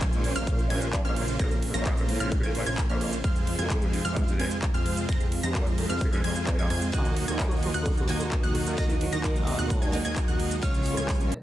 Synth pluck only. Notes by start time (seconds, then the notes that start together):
Already playing: G#6
0.36 F6
0.70 G#6
1.05 F6
1.39 A#6
1.74 A#6
2.20 F6
2.43 G#6
2.67 G#6
2.90 F6
3.24 F6
3.59 G#6
4.05 F6
4.40 G#6
4.74 F6
5.09 A#6
5.43 A#6
5.90 F6
6.13 G#6
6.24 G#6
6.59 G#6
6.70 G#6
6.93 F#6
7.28 G#6
7.74 F#6
8.09 G#6
8.43 F#6
8.78 A#6
9.13 A#6
9.59 F#6
9.82 G#6
10.05 G#6
10.28 F#6
10.63 F6
10.97 G#6